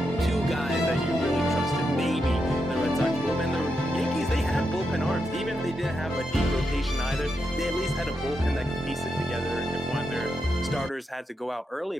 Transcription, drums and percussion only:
0.19 taiko loud
0.44 taiko mid medium
0.95 taiko mid medium
1.72 taiko mid medium
2.24 taiko loud
2.50 taiko mid medium
3.01 taiko mid medium
3.78 taiko mid medium
4.29 taiko loud
4.54 taiko mid medium
5.05 taiko mid medium
5.83 taiko mid medium
6.34 concert bass drum medium
6.34 taiko loud
6.34 crash medium
6.60 taiko mid medium
7.12 taiko mid medium
7.88 taiko mid medium
8.40 taiko loud
8.66 taiko mid soft
9.17 taiko mid soft
9.93 taiko mid medium
10.44 taiko medium
10.70 taiko mid medium

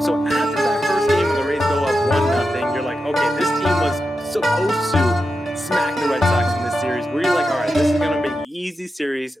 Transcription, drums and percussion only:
0.05 tabla na medium
0.30 tabla ke soft
0.44 tabla te medium
0.56 tabla na medium
0.83 tabla na medium
1.08 tabla na medium
1.08 tabla ge medium
1.34 tabla te medium
1.60 tabla na medium
1.60 tabla ge medium
1.86 tabla ge soft
2.11 tabla na medium
2.11 tabla ge medium
2.37 tabla te medium
2.62 tabla na medium
2.88 tabla na medium
3.14 tabla na medium
3.39 tabla te medium
3.65 tabla na medium
3.65 tabla ge medium
4.42 tabla na medium
4.68 tabla te medium
4.94 tabla na medium
4.94 tabla ge medium
5.71 tabla na medium
5.97 tabla te medium
6.22 tabla na loud
6.22 tabla ge medium
6.48 tabla te medium
6.73 tabla na medium
6.98 tabla na medium
7.24 tabla na medium
7.50 tabla te medium
7.75 tabla tin medium
7.75 tabla ge medium
8.01 tabla na medium
8.27 tabla na medium

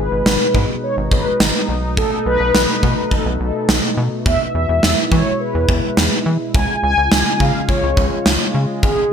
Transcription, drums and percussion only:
0.26 snare loud
0.55 kick medium
1.11 kick loud
1.40 snare loud
1.97 kick loud
2.55 snare loud
2.83 kick medium
3.11 kick medium
3.69 snare loud
4.26 kick loud
4.83 snare loud
5.12 kick medium
5.69 kick loud
5.97 snare loud
6.54 kick loud
7.12 snare loud
7.40 kick medium
7.69 kick medium
7.97 kick loud
8.26 snare loud
8.83 kick loud

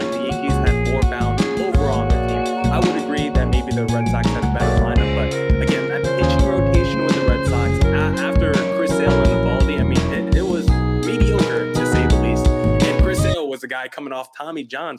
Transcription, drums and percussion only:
0.12 closed hi-hat soft
0.31 closed hi-hat soft
0.31 low conga medium
0.50 closed hi-hat soft
0.66 kick medium
0.66 closed hi-hat medium
0.66 muted conga soft
0.85 closed hi-hat medium
0.85 muted conga soft
1.02 kick medium
1.02 closed hi-hat medium
1.20 closed hi-hat soft
1.20 high conga medium
1.38 snare medium
1.38 closed hi-hat medium
1.57 closed hi-hat soft
1.57 muted conga soft
1.57 high conga medium
1.74 kick medium
1.74 open hi-hat medium
1.74 low conga medium
1.92 closed hi-hat medium
1.92 high conga medium
2.10 kick loud
2.10 closed hi-hat medium
2.10 muted conga soft
2.29 closed hi-hat soft
2.46 closed hi-hat medium
2.64 closed hi-hat soft
2.64 high conga medium
2.82 snare medium
2.82 closed hi-hat medium
2.82 muted conga soft
2.99 closed hi-hat soft
3.17 closed hi-hat medium
3.17 low conga medium
3.35 kick medium
3.35 closed hi-hat soft
3.53 kick medium
3.53 closed hi-hat medium
3.53 high conga soft
3.71 closed hi-hat medium
3.71 muted conga soft
3.88 closed hi-hat medium
4.06 closed hi-hat soft
4.06 high conga medium
4.24 snare medium
4.24 closed hi-hat medium
4.24 muted conga soft
4.42 closed hi-hat soft
4.42 muted conga soft
4.42 high conga medium
4.60 open hi-hat medium
4.60 low conga medium
4.77 kick medium
4.77 closed hi-hat medium
4.77 high conga medium
4.96 kick loud
4.96 crash medium
5.31 closed hi-hat medium
5.50 kick medium
5.50 high conga medium
5.67 snare loud
5.67 closed hi-hat medium
5.67 muted conga soft
6.04 closed hi-hat soft
6.04 low conga medium
6.22 snare soft
6.39 kick medium
6.39 closed hi-hat medium
6.39 muted conga soft
6.39 high conga medium
6.58 muted conga soft
6.74 kick medium
6.74 closed hi-hat medium
6.94 high conga medium
7.09 snare loud
7.09 closed hi-hat medium
7.09 muted conga soft
7.28 kick medium
7.28 muted conga soft
7.28 high conga medium
7.46 open hi-hat medium
7.46 low conga medium
7.66 high conga medium
7.81 kick loud
7.81 closed hi-hat medium
7.81 muted conga soft
8.00 muted conga soft
8.17 closed hi-hat medium
8.36 kick medium
8.36 high conga medium
8.54 snare medium
8.54 closed hi-hat medium
8.72 muted conga soft
8.89 closed hi-hat medium
8.89 low conga medium
9.09 snare soft
9.25 kick medium
9.25 closed hi-hat medium
9.25 muted conga soft
9.25 high conga soft
9.43 muted conga soft
9.60 kick medium
9.60 closed hi-hat medium
9.78 high conga medium
9.95 snare medium
9.95 closed hi-hat medium
9.95 muted conga soft
10.15 muted conga soft
10.15 high conga medium
10.32 kick medium
10.32 open hi-hat medium
10.32 low conga medium
10.50 high conga medium
10.67 kick loud
10.67 closed hi-hat medium
10.67 tambourine soft
10.67 muted conga soft
11.03 closed hi-hat medium
11.03 tambourine medium
11.20 kick medium
11.20 high conga medium
11.39 snare loud
11.39 closed hi-hat medium
11.39 tambourine medium
11.57 muted conga soft
11.75 closed hi-hat medium
11.75 tambourine medium
11.75 low conga medium
11.93 snare soft
12.10 kick medium
12.10 closed hi-hat loud
12.10 tambourine soft
12.10 high conga soft
12.45 kick medium
12.45 closed hi-hat medium
12.45 tambourine soft
12.64 high conga medium
12.80 snare medium
12.80 closed hi-hat loud
12.80 tambourine medium
12.99 kick medium
12.99 high conga medium
13.17 open hi-hat medium
13.17 tambourine soft
13.17 low conga medium

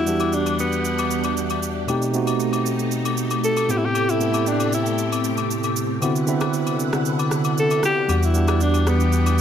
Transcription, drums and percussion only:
0.07 shaker medium
0.20 high agogo medium
0.20 shaker soft
0.33 shaker medium
0.46 high agogo medium
0.46 shaker soft
0.59 shaker medium
0.72 shaker soft
0.85 shaker medium
0.99 high agogo medium
0.99 shaker medium
1.11 shaker medium
1.24 high agogo medium
1.24 shaker soft
1.37 shaker medium
1.50 high agogo medium
1.50 shaker soft
1.63 shaker loud
1.88 high agogo medium
1.88 shaker medium
2.02 shaker medium
2.14 shaker medium
2.27 high agogo medium
2.27 shaker soft
2.40 shaker medium
2.53 high agogo medium
2.53 shaker medium
2.66 shaker medium
2.79 shaker soft
2.91 shaker medium
3.05 high agogo medium
3.05 shaker medium
3.17 shaker medium
3.30 high agogo medium
3.30 shaker medium
3.44 shaker medium
3.57 high agogo medium
3.57 shaker soft
3.69 shaker medium
3.95 high agogo medium
3.95 shaker medium
4.09 shaker medium
4.21 shaker medium
4.34 high agogo medium
4.34 shaker soft
4.46 shaker medium
4.60 high agogo medium
4.60 shaker medium
4.73 shaker medium
4.86 shaker soft
4.98 shaker medium
5.12 high agogo medium
5.12 shaker medium
5.24 shaker medium
5.37 high agogo medium
5.37 shaker soft
5.51 shaker medium
5.63 high agogo medium
5.63 shaker soft
5.76 shaker loud
6.02 high agogo medium
6.02 shaker medium
6.16 shaker medium
6.27 shaker medium
6.41 cross-stick medium
6.41 high agogo medium
6.41 shaker soft
6.53 shaker medium
6.67 high agogo medium
6.67 shaker medium
6.80 shaker medium
6.93 cross-stick medium
6.93 shaker soft
7.05 shaker medium
7.19 high agogo medium
7.19 shaker medium
7.31 cross-stick medium
7.31 shaker medium
7.44 high agogo medium
7.44 shaker medium
7.58 shaker medium
7.71 high agogo medium
7.71 shaker soft
7.83 cross-stick medium
7.83 shaker loud
8.09 high agogo medium
8.09 shaker medium
8.23 shaker medium
8.34 shaker medium
8.48 cross-stick medium
8.48 high agogo medium
8.48 shaker soft
8.61 shaker medium
8.74 high agogo medium
8.74 shaker soft
8.87 cross-stick medium
8.87 shaker medium
9.00 shaker soft
9.12 shaker medium
9.26 high agogo medium
9.26 shaker medium

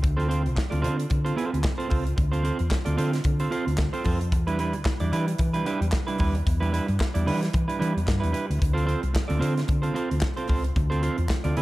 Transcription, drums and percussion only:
0.04 kick loud
0.04 closed hi-hat medium
0.20 closed hi-hat soft
0.31 closed hi-hat medium
0.46 closed hi-hat soft
0.57 kick loud
0.57 snare loud
0.57 clap medium
0.72 closed hi-hat medium
0.84 closed hi-hat medium
0.99 closed hi-hat soft
1.10 kick loud
1.10 closed hi-hat medium
1.26 closed hi-hat medium
1.38 closed hi-hat medium
1.54 closed hi-hat soft
1.64 kick loud
1.64 snare loud
1.64 clap loud
1.80 closed hi-hat medium
1.90 kick medium
1.90 open hi-hat medium
2.07 closed hi-hat medium
2.18 kick loud
2.18 closed hi-hat medium
2.33 closed hi-hat medium
2.45 closed hi-hat medium
2.59 closed hi-hat soft
2.71 kick loud
2.71 snare medium
2.71 clap medium
2.86 closed hi-hat medium
2.98 closed hi-hat medium
3.13 snare soft
3.13 closed hi-hat medium
3.24 kick loud
3.24 closed hi-hat medium
3.40 closed hi-hat medium
3.52 closed hi-hat medium
3.68 closed hi-hat soft
3.78 kick loud
3.78 snare loud
3.78 clap medium
3.94 closed hi-hat medium
4.04 kick medium
4.04 open hi-hat medium
4.21 closed hi-hat medium
4.32 kick loud
4.32 closed hi-hat medium
4.48 closed hi-hat soft
4.59 closed hi-hat medium
4.73 closed hi-hat soft
4.85 kick loud
4.85 snare loud
4.85 clap medium
5.00 closed hi-hat medium
5.13 closed hi-hat medium
5.28 closed hi-hat medium
5.38 kick loud
5.38 closed hi-hat medium
5.54 closed hi-hat medium
5.66 closed hi-hat medium
5.82 closed hi-hat soft
5.92 kick loud
5.92 snare loud
5.92 clap loud
6.08 closed hi-hat medium
6.18 kick loud
6.18 open hi-hat medium
6.35 closed hi-hat medium
6.47 kick loud
6.47 closed hi-hat medium
6.63 closed hi-hat soft
6.74 closed hi-hat medium
6.88 closed hi-hat soft
7.00 kick loud
7.00 snare medium
7.00 clap medium
7.15 closed hi-hat medium
7.28 open hi-hat medium
7.43 snare soft
7.43 closed hi-hat medium
7.53 kick loud
7.53 closed hi-hat medium
7.69 closed hi-hat medium
7.82 closed hi-hat medium
7.98 closed hi-hat soft
8.08 kick loud
8.08 snare loud
8.08 clap medium
8.24 closed hi-hat medium
8.34 closed hi-hat medium
8.51 closed hi-hat medium
8.62 kick loud
8.62 closed hi-hat medium
8.78 closed hi-hat soft
8.89 closed hi-hat medium
9.03 closed hi-hat soft
9.15 kick medium
9.15 snare loud
9.15 clap medium
9.30 closed hi-hat medium
9.42 closed hi-hat medium
9.57 snare soft
9.57 closed hi-hat soft
9.68 kick loud
9.68 closed hi-hat medium
9.83 closed hi-hat medium
9.96 closed hi-hat medium
10.11 closed hi-hat soft
10.21 kick loud
10.21 snare loud
10.21 clap medium
10.37 closed hi-hat medium
10.48 kick medium
10.48 open hi-hat medium
10.64 closed hi-hat medium
10.76 kick loud
10.76 closed hi-hat medium
10.92 closed hi-hat soft
11.03 closed hi-hat medium
11.18 closed hi-hat soft
11.29 kick medium
11.29 snare loud
11.29 clap medium
11.44 closed hi-hat medium
11.57 closed hi-hat medium

